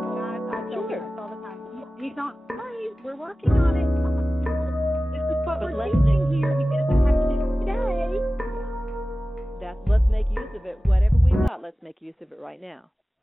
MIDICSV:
0, 0, Header, 1, 5, 480
1, 0, Start_track
1, 0, Tempo, 983607
1, 1695, Time_signature, 4, 2, 24, 8
1, 5601, End_track
2, 0, Start_track
2, 0, Title_t, "Soft synth lead"
2, 0, Program_c, 0, 80
2, 0, Note_on_c, 0, 71, 106
2, 264, Note_on_c, 0, 69, 87
2, 272, Note_off_c, 0, 71, 0
2, 980, Note_off_c, 0, 69, 0
2, 2183, Note_on_c, 0, 75, 113
2, 2663, Note_on_c, 0, 76, 109
2, 2670, Note_off_c, 0, 75, 0
2, 2788, Note_off_c, 0, 76, 0
2, 2792, Note_on_c, 0, 73, 98
2, 3119, Note_off_c, 0, 73, 0
2, 3143, Note_on_c, 0, 73, 95
2, 3271, Note_on_c, 0, 75, 104
2, 3279, Note_off_c, 0, 73, 0
2, 3622, Note_on_c, 0, 72, 112
2, 3629, Note_off_c, 0, 75, 0
2, 4101, Note_on_c, 0, 70, 88
2, 4109, Note_off_c, 0, 72, 0
2, 4818, Note_off_c, 0, 70, 0
2, 5601, End_track
3, 0, Start_track
3, 0, Title_t, "Grand piano"
3, 0, Program_c, 1, 0
3, 0, Control_c, 1, 64, 127
3, 0, Note_on_c, 1, 54, 65
3, 0, Note_on_c, 1, 57, 58
3, 0, Note_on_c, 1, 61, 58
3, 0, Note_on_c, 1, 63, 54
3, 0, Note_on_c, 1, 66, 68
3, 1668, Note_off_c, 1, 54, 0
3, 1672, Note_off_c, 1, 57, 0
3, 1676, Note_off_c, 1, 61, 0
3, 1679, Note_on_c, 1, 51, 58
3, 1680, Note_off_c, 1, 63, 0
3, 1684, Note_off_c, 1, 66, 0
3, 1687, Note_on_c, 1, 59, 65
3, 1695, Note_on_c, 1, 61, 68
3, 1702, Control_c, 1, 64, 0
3, 1703, Note_on_c, 1, 63, 71
3, 1711, Note_on_c, 1, 52, 73
3, 1712, Note_on_c, 1, 68, 77
3, 1721, Note_off_c, 1, 51, 0
3, 1798, Control_c, 1, 64, 127
3, 3352, Note_off_c, 1, 59, 0
3, 3355, Note_off_c, 1, 61, 0
3, 3359, Note_on_c, 1, 53, 66
3, 3360, Note_off_c, 1, 63, 0
3, 3363, Note_off_c, 1, 52, 0
3, 3364, Note_off_c, 1, 68, 0
3, 3368, Note_on_c, 1, 58, 58
3, 3375, Note_on_c, 1, 61, 60
3, 3381, Control_c, 1, 64, 0
3, 3383, Note_on_c, 1, 63, 57
3, 3392, Note_on_c, 1, 67, 72
3, 3469, Control_c, 1, 64, 127
3, 5267, Note_off_c, 1, 53, 0
3, 5272, Note_off_c, 1, 58, 0
3, 5275, Note_off_c, 1, 61, 0
3, 5279, Note_off_c, 1, 63, 0
3, 5284, Note_off_c, 1, 67, 0
3, 5519, Note_on_c, 1, 54, 73
3, 5527, Note_on_c, 1, 56, 69
3, 5535, Note_on_c, 1, 59, 68
3, 5541, Control_c, 1, 64, 0
3, 5543, Note_on_c, 1, 63, 68
3, 5551, Note_on_c, 1, 66, 83
3, 5601, Note_off_c, 1, 54, 0
3, 5601, Note_off_c, 1, 56, 0
3, 5601, Note_off_c, 1, 59, 0
3, 5601, Note_off_c, 1, 63, 0
3, 5601, Note_off_c, 1, 66, 0
3, 5601, End_track
4, 0, Start_track
4, 0, Title_t, "808-style bass"
4, 0, Program_c, 2, 38
4, 1695, Note_on_c, 2, 37, 96
4, 2876, Note_off_c, 2, 37, 0
4, 2895, Note_on_c, 2, 49, 97
4, 3356, Note_off_c, 2, 49, 0
4, 3375, Note_on_c, 2, 27, 97
4, 4796, Note_off_c, 2, 27, 0
4, 4816, Note_on_c, 2, 27, 98
4, 5046, Note_off_c, 2, 27, 0
4, 5295, Note_on_c, 2, 27, 101
4, 5420, Note_off_c, 2, 27, 0
4, 5428, Note_on_c, 2, 39, 101
4, 5532, Note_off_c, 2, 39, 0
4, 5536, Note_on_c, 2, 32, 97
4, 5601, Note_off_c, 2, 32, 0
4, 5601, End_track
5, 0, Start_track
5, 0, Title_t, "Drums"
5, 15, Note_on_c, 9, 42, 54
5, 63, Note_off_c, 9, 42, 0
5, 254, Note_on_c, 9, 42, 67
5, 258, Note_on_c, 9, 37, 112
5, 303, Note_off_c, 9, 42, 0
5, 307, Note_off_c, 9, 37, 0
5, 494, Note_on_c, 9, 42, 39
5, 543, Note_off_c, 9, 42, 0
5, 624, Note_on_c, 9, 42, 66
5, 673, Note_off_c, 9, 42, 0
5, 735, Note_on_c, 9, 42, 66
5, 784, Note_off_c, 9, 42, 0
5, 975, Note_on_c, 9, 42, 80
5, 1024, Note_off_c, 9, 42, 0
5, 1215, Note_on_c, 9, 42, 68
5, 1219, Note_on_c, 9, 37, 106
5, 1264, Note_off_c, 9, 42, 0
5, 1268, Note_off_c, 9, 37, 0
5, 1455, Note_on_c, 9, 42, 72
5, 1504, Note_off_c, 9, 42, 0
5, 1694, Note_on_c, 9, 42, 74
5, 1695, Note_on_c, 9, 36, 100
5, 1743, Note_off_c, 9, 36, 0
5, 1743, Note_off_c, 9, 42, 0
5, 1934, Note_on_c, 9, 42, 55
5, 1983, Note_off_c, 9, 42, 0
5, 2174, Note_on_c, 9, 42, 67
5, 2178, Note_on_c, 9, 37, 110
5, 2223, Note_off_c, 9, 42, 0
5, 2227, Note_off_c, 9, 37, 0
5, 2414, Note_on_c, 9, 42, 61
5, 2463, Note_off_c, 9, 42, 0
5, 2655, Note_on_c, 9, 42, 66
5, 2703, Note_off_c, 9, 42, 0
5, 2895, Note_on_c, 9, 36, 90
5, 2895, Note_on_c, 9, 42, 75
5, 2943, Note_off_c, 9, 36, 0
5, 2944, Note_off_c, 9, 42, 0
5, 3135, Note_on_c, 9, 42, 68
5, 3139, Note_on_c, 9, 37, 103
5, 3184, Note_off_c, 9, 42, 0
5, 3188, Note_off_c, 9, 37, 0
5, 3374, Note_on_c, 9, 42, 73
5, 3375, Note_on_c, 9, 36, 105
5, 3423, Note_off_c, 9, 36, 0
5, 3423, Note_off_c, 9, 42, 0
5, 3614, Note_on_c, 9, 42, 74
5, 3663, Note_off_c, 9, 42, 0
5, 3854, Note_on_c, 9, 42, 56
5, 3903, Note_off_c, 9, 42, 0
5, 4094, Note_on_c, 9, 42, 69
5, 4098, Note_on_c, 9, 37, 114
5, 4143, Note_off_c, 9, 42, 0
5, 4147, Note_off_c, 9, 37, 0
5, 4334, Note_on_c, 9, 42, 66
5, 4383, Note_off_c, 9, 42, 0
5, 4575, Note_on_c, 9, 42, 69
5, 4624, Note_off_c, 9, 42, 0
5, 4815, Note_on_c, 9, 36, 90
5, 4815, Note_on_c, 9, 42, 74
5, 4864, Note_off_c, 9, 36, 0
5, 4864, Note_off_c, 9, 42, 0
5, 5055, Note_on_c, 9, 42, 67
5, 5060, Note_on_c, 9, 37, 104
5, 5104, Note_off_c, 9, 42, 0
5, 5109, Note_off_c, 9, 37, 0
5, 5294, Note_on_c, 9, 42, 69
5, 5295, Note_on_c, 9, 36, 91
5, 5343, Note_off_c, 9, 42, 0
5, 5344, Note_off_c, 9, 36, 0
5, 5427, Note_on_c, 9, 36, 82
5, 5476, Note_off_c, 9, 36, 0
5, 5534, Note_on_c, 9, 42, 73
5, 5535, Note_on_c, 9, 36, 99
5, 5583, Note_off_c, 9, 42, 0
5, 5584, Note_off_c, 9, 36, 0
5, 5601, End_track
0, 0, End_of_file